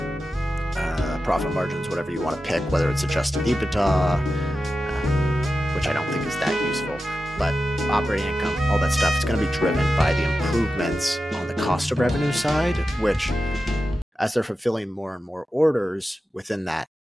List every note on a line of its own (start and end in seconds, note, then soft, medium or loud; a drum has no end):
0.00 0.28 F#1 medium
0.00 0.19 C#3 medium
0.00 0.17 D#3 soft
0.00 0.17 G#3 soft
0.00 0.17 C#4 soft
0.00 0.17 F#4 medium
0.00 0.20 F#4 medium
0.00 0.17 B4 medium
0.20 0.36 D#3 medium
0.20 0.36 F#4 medium
0.20 open hi-hat soft
0.32 1.46 F#1 medium
0.32 0.73 E3 medium
0.32 0.72 G#4 medium
0.32 open hi-hat soft
0.72 0.92 F#3 medium
0.72 0.93 A#4 medium
0.72 closed hi-hat soft
0.90 1.01 D#3 soft
0.90 1.01 G4 medium
0.98 1.41 E3 medium
0.98 1.10 F#3 medium
0.98 1.10 B3 medium
0.98 1.10 E4 soft
0.98 1.41 G#4 medium
0.98 1.10 A#4 medium
0.98 1.10 D#5 medium
0.98 kick medium
0.98 ride medium
1.36 1.49 D#3 medium
1.36 1.48 G#3 medium
1.36 2.17 G#3 medium
1.36 1.48 C#4 medium
1.36 1.49 F#4 medium
1.36 1.49 G#4 medium
1.36 2.17 B4 medium
1.51 2.51 F#1 medium
1.51 open hi-hat soft
1.91 closed hi-hat soft
2.16 2.24 B2 soft
2.16 2.28 C#3 medium
2.16 2.28 F#3 medium
2.16 2.28 B3 medium
2.16 2.28 E4 soft
2.16 2.28 A#4 medium
2.16 open hi-hat soft
2.20 2.25 D#4 medium
2.30 2.67 C#3 medium
2.30 2.68 E4 medium
2.30 closed hi-hat soft
2.43 snare soft
2.54 2.67 D2 medium
2.54 2.67 D#3 medium
2.54 2.68 G#3 medium
2.54 2.68 C#4 medium
2.54 2.68 F#4 medium
2.54 2.68 B4 medium
2.54 snare soft
2.68 3.69 C#2 medium
2.68 3.06 D#3 medium
2.68 open hi-hat soft
2.73 3.07 G#4 medium
3.09 3.20 D#3 medium
3.09 3.22 G#4 medium
3.09 closed hi-hat medium
3.34 3.40 D#3 medium
3.34 3.46 D#3 medium
3.34 3.46 G#3 medium
3.34 3.46 C#4 medium
3.34 3.46 F#4 medium
3.34 3.46 A#4 medium
3.34 open hi-hat soft
3.38 3.43 F#4 medium
3.48 3.76 D#3 medium
3.48 3.78 F#4 medium
3.48 snare soft
3.48 closed hi-hat medium
3.73 3.85 G#2 medium
3.73 4.55 B2 medium
3.73 4.57 D#4 medium
3.73 kick medium
3.85 4.86 C#2 medium
3.85 4.09 D#3 medium
3.85 4.09 G#3 medium
3.85 4.10 C#4 medium
3.85 4.10 F#4 medium
3.85 4.10 A#4 medium
3.85 open hi-hat soft
4.12 kick medium
4.25 4.49 D#3 medium
4.25 4.49 G#3 medium
4.25 4.49 C#4 medium
4.25 4.49 F#4 medium
4.25 4.49 A#4 medium
4.25 open hi-hat soft
4.54 5.08 G#2 medium
4.54 5.09 C#4 medium
4.64 closed hi-hat medium
4.90 5.02 C2 medium
4.90 open hi-hat soft
5.03 5.78 C#2 medium
5.03 5.47 B2 medium
5.03 5.27 D#3 medium
5.03 5.27 G#3 medium
5.03 5.27 C#4 medium
5.03 5.27 F#4 medium
5.03 5.27 A#4 medium
5.03 open hi-hat soft
5.07 5.46 D#4 loud
5.43 5.83 D#3 medium
5.43 5.83 G#4 medium
5.43 closed hi-hat medium
5.69 open hi-hat soft
5.81 6.18 G#2 medium
5.81 6.23 D#3 medium
5.81 closed hi-hat medium
5.86 6.27 G#4 medium
6.07 6.20 C#3 medium
6.07 6.20 F#3 medium
6.07 6.20 B3 medium
6.07 6.20 E4 medium
6.07 6.20 G#4 medium
6.07 open hi-hat soft
6.20 7.34 G#1 medium
6.20 6.47 D#3 medium
6.20 open hi-hat soft
6.25 6.49 F#4 loud
6.47 6.86 G#3 medium
6.47 6.90 B4 loud
6.47 snare medium
6.47 ride medium
6.60 6.84 C#3 medium
6.60 6.84 F#3 soft
6.60 6.84 B3 soft
6.60 6.84 E4 soft
6.60 6.84 G#4 medium
6.85 6.97 D#3 medium
6.85 7.01 F#4 medium
6.98 7.39 D#3 medium
6.98 closed hi-hat medium
7.03 7.42 G#4 loud
7.26 open hi-hat soft
7.37 8.52 C#2 medium
7.37 7.77 G#3 medium
7.37 7.78 B4 loud
7.37 open hi-hat soft
7.78 8.01 C#3 medium
7.78 8.01 F#3 medium
7.78 8.07 G#3 medium
7.78 8.01 B3 medium
7.78 8.02 E4 medium
7.78 8.02 G#4 medium
7.78 8.09 B4 medium
7.78 closed hi-hat medium
8.05 8.20 F#3 medium
8.05 8.20 A#4 medium
8.05 open hi-hat soft
8.18 8.57 G#3 medium
8.18 8.60 B4 loud
8.18 closed hi-hat medium
8.44 snare medium
8.55 9.57 C#2 medium
8.55 8.95 B3 medium
8.55 8.96 D#5 loud
8.55 open hi-hat soft
8.96 9.21 B3 medium
8.96 9.20 D#5 loud
8.96 closed hi-hat medium
9.22 9.35 F#3 medium
9.22 9.34 B3 medium
9.22 9.35 E4 medium
9.22 9.34 A#4 medium
9.22 9.35 C#5 medium
9.22 open hi-hat soft
9.35 9.74 D#3 medium
9.35 9.78 F#4 medium
9.35 open hi-hat soft
9.61 9.73 C2 medium
9.61 9.73 C#3 medium
9.61 9.73 F#3 medium
9.61 9.73 B3 medium
9.61 9.73 E4 medium
9.61 9.73 G#4 loud
9.74 10.75 C#2 medium
9.74 10.02 D#3 medium
9.74 10.02 G#4 loud
9.74 open hi-hat soft
10.00 10.40 F#3 medium
10.00 10.42 A#4 loud
10.00 kick medium
10.00 crash medium
10.39 10.54 E3 medium
10.39 10.51 E3 medium
10.39 10.52 A#3 medium
10.39 10.52 D#4 medium
10.39 10.52 G#4 medium
10.39 10.55 G#4 medium
10.39 10.51 B4 medium
10.39 open hi-hat soft
10.52 10.79 D#3 medium
10.52 10.83 F#4 medium
10.52 closed hi-hat medium
10.78 11.96 C#3 medium
10.78 10.91 F3 medium
10.78 10.91 A3 medium
10.78 10.91 C#4 medium
10.78 10.91 D#4 medium
10.78 10.91 F4 medium
10.78 11.98 F4 medium
10.78 muted upright bass stroke soft
10.78 open hi-hat soft
10.92 11.66 F2 medium
10.92 open hi-hat soft
11.31 snare medium
11.57 11.70 F3 medium
11.57 11.70 A3 medium
11.57 11.69 C#4 medium
11.57 11.69 D#4 medium
11.57 11.70 G#4 medium
11.57 snare medium
11.70 12.07 F2 medium
11.70 high tom medium
11.96 12.09 G3 medium
11.96 12.09 C4 medium
11.96 12.09 F4 medium
11.96 12.09 A#4 medium
11.96 12.09 C#5 medium
11.96 high tom medium
12.09 12.47 A#1 medium
12.09 12.34 F3 medium
12.09 12.34 A#3 medium
12.09 12.34 D#4 medium
12.09 12.34 G#4 medium
12.09 12.34 C5 medium
12.09 kick medium
12.09 crash medium
12.13 12.55 F4 medium
12.22 snare soft
12.35 snare soft
12.48 12.87 C2 medium
12.48 12.73 F3 soft
12.48 12.73 A#3 soft
12.48 12.73 D#4 soft
12.48 12.74 G#4 medium
12.48 12.73 C5 medium
12.48 snare soft
12.48 hi-hat pedal medium
12.48 ride medium
12.54 12.94 G4 medium
12.75 kick medium
12.75 ride soft
12.87 13.25 G#1 medium
12.87 hi-hat pedal medium
12.87 ride medium
12.93 13.34 G#4 medium
13.14 kick medium
13.14 ride soft
13.26 13.65 F1 medium
13.26 13.51 F3 medium
13.26 13.51 A#3 medium
13.26 13.51 D#4 medium
13.26 13.52 G#4 medium
13.26 13.51 C5 medium
13.26 ride medium
13.32 13.95 C5 medium
13.54 snare soft
13.66 14.02 G1 medium
13.66 13.91 F3 medium
13.66 13.91 A#3 medium
13.66 13.91 D#4 medium
13.66 13.91 G#4 medium
13.66 13.91 D#5 medium
13.66 snare soft
13.66 ride medium
13.93 kick medium